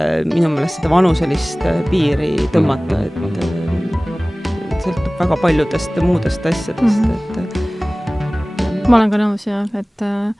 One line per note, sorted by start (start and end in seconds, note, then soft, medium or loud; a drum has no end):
0.31 0.58 D4 medium
0.57 0.70 F#4 medium
0.70 0.83 G4 medium
0.83 0.93 B1 loud
0.83 1.05 D3 medium
0.83 2.62 D3 medium
0.83 2.62 A3 medium
0.83 4.93 B3 medium
0.83 2.62 F#4 medium
0.83 1.07 A4 loud
0.83 kick loud
1.09 1.19 B1 loud
1.09 1.31 B3 medium
1.09 1.21 A4 medium
1.09 kick loud
1.22 1.35 G4 medium
1.35 1.45 B1 medium
1.35 1.60 F#4 medium
1.35 1.57 A4 medium
1.35 snare loud
1.61 1.71 B1 loud
1.61 2.34 A4 medium
1.61 1.83 D5 medium
1.86 1.96 B1 loud
1.86 2.09 B5 medium
1.86 kick medium
2.00 2.09 B2 loud
2.12 2.22 B1 medium
2.12 2.35 A6 medium
2.12 kick medium
2.38 2.48 B1 loud
2.38 2.61 B5 medium
2.38 snare loud
2.64 2.94 E2 loud
2.64 4.94 E3 medium
2.64 7.00 G3 medium
2.64 4.94 G4 medium
2.64 2.86 E5 medium
2.90 3.12 E3 medium
2.90 kick loud
3.16 3.26 E2 medium
3.16 3.38 B3 medium
3.41 3.52 E2 loud
3.41 3.64 G4 medium
3.41 snare loud
3.68 3.78 E2 medium
3.68 3.90 E5 medium
3.93 4.03 E2 loud
3.93 4.16 B5 loud
3.93 kick medium
4.06 4.16 E3 medium
4.19 4.29 E2 loud
4.19 4.42 G6 medium
4.45 4.55 E2 loud
4.45 4.72 G4 medium
4.45 4.67 B5 medium
4.45 snare loud
4.71 4.81 G1 loud
4.71 4.84 A4 medium
4.71 4.93 E5 medium
4.71 kick medium
4.84 4.96 B4 loud
4.97 5.07 A1 medium
4.97 7.02 C#3 medium
4.97 5.19 C#3 medium
4.97 9.00 A3 medium
4.97 7.02 E4 medium
4.97 5.21 C#5 loud
4.97 kick loud
5.23 5.33 A1 loud
5.23 5.45 A3 medium
5.23 5.36 C#5 medium
5.23 kick medium
5.36 5.49 B4 medium
5.48 5.58 A1 loud
5.48 5.71 G4 medium
5.48 5.74 A4 medium
5.48 snare loud
5.74 5.84 A1 loud
5.74 6.52 C#5 loud
5.74 5.97 C#5 medium
6.00 6.10 A1 loud
6.00 6.23 A5 loud
6.00 kick medium
6.13 6.23 A2 loud
6.26 6.36 A1 loud
6.26 6.49 G6 medium
6.26 kick medium
6.52 6.62 A1 loud
6.52 6.59 E4 medium
6.52 6.74 A5 medium
6.52 snare loud
6.78 6.88 C#2 loud
6.78 6.91 G4 medium
6.78 7.00 C#5 medium
6.91 7.02 A4 medium
7.04 7.14 D2 medium
7.04 9.00 D3 medium
7.04 7.26 D3 medium
7.04 9.00 F#3 medium
7.04 9.00 F#4 medium
7.04 7.52 A4 medium
7.04 kick loud
7.29 7.39 D2 loud
7.29 7.52 A3 medium
7.55 7.65 D2 loud
7.55 7.78 F#4 medium
7.55 snare loud
7.81 7.91 D2 medium
7.81 8.55 F#4 medium
7.81 8.04 D5 medium
8.07 8.17 D2 loud
8.07 8.29 A5 loud
8.07 kick medium
8.20 8.30 D3 loud
8.33 8.43 D2 loud
8.33 8.55 F#6 medium
8.59 8.69 D2 loud
8.59 8.83 D4 medium
8.59 8.81 A5 medium
8.59 snare loud
8.85 8.95 A1 medium
8.85 8.97 F#4 medium
8.85 9.00 D5 medium
8.85 kick medium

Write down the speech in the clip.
minu meelest seda vanuselist piiri tõmmata mm, -hmm. et äh, sõltub väga paljudest muudest asjadest mm, -hmm. et Ja. ma olen ka nõus jah, et